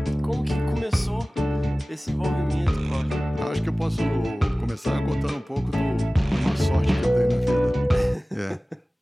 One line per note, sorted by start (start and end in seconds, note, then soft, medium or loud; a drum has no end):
0.06 0.47 D2 medium
0.06 closed hi-hat medium
0.06 cabasa medium
0.32 0.38 D2 medium
0.32 0.38 A2 medium
0.32 closed hi-hat medium
0.49 0.75 C#2 medium
0.49 0.58 F#3 medium
0.49 0.58 A3 medium
0.49 0.76 A3 medium
0.49 0.58 D4 medium
0.49 0.65 D4 medium
0.49 0.76 D4 medium
0.49 0.66 F#4 medium
0.49 0.76 F#4 medium
0.49 0.66 A4 medium
0.49 0.77 A4 medium
0.49 closed hi-hat medium
0.49 cabasa soft
0.76 0.82 D2 medium
0.76 0.82 A2 medium
0.76 0.84 D4 soft
0.76 0.84 F#4 medium
0.76 0.84 A4 medium
0.76 closed hi-hat soft
0.93 1.18 B1 medium
0.93 kick loud
0.93 cross-stick loud
0.93 closed hi-hat medium
1.19 1.25 D2 soft
1.19 1.25 A2 medium
1.19 closed hi-hat medium
1.19 cabasa soft
1.35 1.78 C#2 medium
1.35 1.45 F#3 medium
1.35 1.45 A3 medium
1.35 1.63 A3 medium
1.35 1.52 D4 medium
1.35 1.45 D4 medium
1.35 1.63 D4 medium
1.35 1.53 F#4 medium
1.35 1.64 F#4 medium
1.35 1.53 A4 medium
1.35 1.64 A4 medium
1.35 closed hi-hat medium
1.35 cabasa medium
1.63 1.69 D2 medium
1.63 1.69 A2 soft
1.63 1.71 D4 medium
1.63 1.71 F#4 medium
1.63 1.71 A4 medium
1.63 closed hi-hat soft
1.79 closed hi-hat medium
1.79 cabasa medium
2.06 2.12 D2 medium
2.06 2.23 D2 medium
2.06 2.12 A2 soft
2.06 closed hi-hat soft
2.23 2.65 C#2 medium
2.23 2.33 F#3 medium
2.23 2.33 A3 medium
2.23 2.50 A3 medium
2.23 2.39 D4 medium
2.23 2.33 D4 medium
2.23 2.51 D4 medium
2.23 2.40 F#4 medium
2.23 2.51 F#4 medium
2.23 2.40 A4 medium
2.23 2.51 A4 medium
2.23 closed hi-hat medium
2.23 cabasa soft
2.50 2.56 D2 medium
2.50 2.56 A2 medium
2.50 2.59 D4 medium
2.50 2.58 F#4 medium
2.50 2.58 A4 medium
2.50 closed hi-hat soft
2.50 cabasa medium
2.67 3.33 D2 medium
2.67 kick loud
2.67 cross-stick loud
2.67 closed hi-hat medium
2.67 long guiro medium
2.94 3.00 D2 medium
2.94 3.00 A2 medium
2.94 closed hi-hat soft
2.94 cabasa medium
3.10 3.20 F#3 medium
3.10 3.36 A3 medium
3.10 3.20 A3 medium
3.10 3.26 D4 medium
3.10 3.36 D4 medium
3.10 3.20 D4 medium
3.10 3.27 F#4 medium
3.10 3.37 F#4 medium
3.10 3.27 A4 medium
3.10 3.37 A4 medium
3.10 cross-stick medium
3.10 closed hi-hat medium
3.10 cabasa medium
3.37 3.43 D2 medium
3.37 3.44 A2 medium
3.37 3.55 A3 medium
3.37 3.55 D4 medium
3.37 3.46 D4 medium
3.37 3.45 F#4 medium
3.37 3.55 F#4 medium
3.37 3.45 A4 medium
3.37 3.55 A4 medium
3.37 closed hi-hat soft
3.54 3.96 A1 medium
3.54 closed hi-hat medium
3.54 cabasa medium
3.82 3.87 A2 medium
3.82 closed hi-hat soft
3.98 4.24 A1 medium
3.98 4.07 E3 medium
3.98 4.25 A3 medium
3.98 4.07 A3 medium
3.98 4.14 C#4 medium
3.98 4.25 C#4 medium
3.98 4.08 C#4 medium
3.98 4.14 E4 medium
3.98 4.25 E4 medium
3.98 4.14 A4 medium
3.98 4.25 A4 medium
3.98 closed hi-hat medium
3.98 cabasa soft
4.25 4.31 A2 medium
4.25 4.33 C#4 soft
4.25 4.33 E4 medium
4.25 4.33 A4 medium
4.25 closed hi-hat soft
4.42 4.67 B1 medium
4.42 kick loud
4.42 cross-stick loud
4.42 closed hi-hat medium
4.69 4.75 A2 medium
4.69 closed hi-hat medium
4.69 cabasa soft
4.85 5.27 C#2 medium
4.85 4.95 E3 medium
4.85 5.12 A3 medium
4.85 4.95 A3 medium
4.85 5.01 C#4 medium
4.85 5.12 C#4 medium
4.85 4.95 C#4 medium
4.85 5.01 E4 medium
4.85 5.12 E4 medium
4.85 5.02 A4 medium
4.85 5.13 A4 medium
4.85 closed hi-hat medium
4.85 cabasa medium
5.12 5.18 A2 medium
5.12 5.20 C#4 medium
5.12 5.20 E4 medium
5.12 5.20 A4 medium
5.12 closed hi-hat soft
5.28 cross-stick medium
5.28 closed hi-hat medium
5.28 cabasa medium
5.56 5.72 B1 medium
5.56 5.62 A2 medium
5.56 closed hi-hat soft
5.73 6.14 A1 medium
5.73 5.82 E3 medium
5.73 5.99 A3 medium
5.73 5.82 A3 medium
5.73 5.88 C#4 medium
5.73 5.82 C#4 medium
5.73 6.00 C#4 medium
5.73 5.89 E4 medium
5.73 6.00 E4 medium
5.73 6.00 A4 loud
5.73 5.89 A4 medium
5.73 closed hi-hat medium
5.73 cabasa soft
5.99 6.05 A2 medium
5.99 6.08 C#4 soft
5.99 6.07 E4 medium
5.99 6.07 A4 medium
5.99 closed hi-hat soft
5.99 cabasa medium
6.16 6.99 C#2 medium
6.16 kick loud
6.16 snare medium
6.16 closed hi-hat medium
6.16 long guiro medium
6.32 snare medium
6.41 6.49 A2 medium
6.41 closed hi-hat medium
6.41 cabasa soft
6.46 snare medium
6.59 6.69 E3 medium
6.59 6.85 A3 medium
6.59 6.69 A3 medium
6.59 6.75 C#4 medium
6.59 6.85 C#4 medium
6.59 6.69 C#4 medium
6.59 6.76 E4 medium
6.59 6.86 E4 medium
6.59 6.76 A4 medium
6.59 6.86 A4 loud
6.59 closed hi-hat medium
6.59 mid tom medium
6.59 cabasa medium
6.74 floor tom medium
6.86 7.03 A3 medium
6.86 7.04 C#4 medium
6.86 6.95 C#4 soft
6.86 6.94 E4 medium
6.86 7.04 E4 medium
6.86 6.94 A4 medium
6.86 7.04 A4 medium
6.86 snare medium
6.86 closed hi-hat soft
7.03 7.70 B1 loud
7.03 8.16 B4 loud
7.03 closed hi-hat medium
7.03 cabasa medium
7.30 7.36 B2 medium
7.30 closed hi-hat medium
7.47 7.56 F#3 medium
7.47 7.73 B3 medium
7.47 7.56 B3 medium
7.47 7.63 D4 medium
7.47 7.74 D4 medium
7.47 7.56 D4 medium
7.47 7.63 F#4 medium
7.47 7.74 F#4 medium
7.47 7.74 B4 medium
7.47 7.63 B4 medium
7.47 closed hi-hat medium
7.47 cabasa soft
7.74 7.90 C#2 medium
7.74 7.82 D4 medium
7.74 7.82 F#4 medium
7.74 7.81 B4 medium
7.74 closed hi-hat soft
7.90 8.16 B1 medium
7.90 kick loud
7.90 cross-stick loud
7.90 closed hi-hat loud